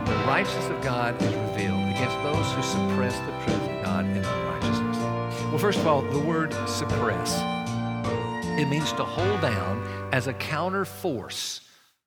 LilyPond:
<<
  \new Staff \with { instrumentName = "Fiddle" } { \time 6/8 \key c \lydian \tempo 4. = 53 r4. g''4.~ | g''8. a''8 g''8 e''8 d''8. | bes'2. | r8 g''8 g''8 bes''8 bes''8 r8 |
r2. | }
  \new Staff \with { instrumentName = "Steel-string acoustic guitar" } { \time 6/8 \key c \lydian <c e g c' e'>8 <g c' e'>8 <e g c' e'>8 <c e g c' e'>8 <e g c' e'>8 <g c' e'>8 | <c e g c' e'>8 <g c' e'>8 <e g c' e'>8 <c e g c' e'>8 <e g c' e'>8 <g c' e'>8 | <bes, d bes d' f'>8 <bes d' f'>8 <d bes d' f'>8 <bes, d bes d' f'>8 <d bes d' f'>8 <bes d' f'>8 | <bes, d bes d' f'>8 <bes d' f'>8 <d bes d' f'>8 <bes, d bes d' f'>8 <d bes d' f'>8 <bes d' f'>8 |
<g b d' fis'>2. | }
  \new Staff \with { instrumentName = "Clean electric guitar" } { \time 6/8 \key c \lydian <c e g c' e'>2~ <c e g c' e'>8 <c e g c' e'>8 | <c e g c' e'>2~ <c e g c' e'>8 <c e g c' e'>8 | <bes, d bes d' f'>2~ <bes, d bes d' f'>8 <bes, d bes d' f'>8 | <bes, d bes d' f'>2~ <bes, d bes d' f'>8 <bes, d bes d' f'>8 |
<g b d' fis'>2. | }
  \new Staff \with { instrumentName = "Picked electric bass" } { \clef bass \time 6/8 \key c \lydian c,8 c,8 c,8 a,,8 g,8 a,,8 | c,8 g,8 c,4 g,8 b,,8 | bes,,8 bes,,8 bes,,8 g,,8 f,8 g,,8 | bes,,8 f,8 bes,,4 f,8 f,,8 |
g,,2. | }
  \new DrumStaff \with { instrumentName = "Drums" } \drummode { \time 6/8 <cymc bd>8 hh8 hh8 <hh sn>8 hh8 hh8 | <hh bd>8 hh8 hh8 <hh bd sn>8 hh8 hh8 | <hh bd>8 hh8 hh8 <hh sn>8 hh8 hh8 | <hh bd>8 hh8 hh8 <hh bd ss>8 hh8 hh8 |
<bd cymr>4. r4. | }
>>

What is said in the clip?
The righteousness of God is revealed against those who suppress the truth of God in unrighteousness. Well, first of all, the word suppress. It means to hold down as a counter force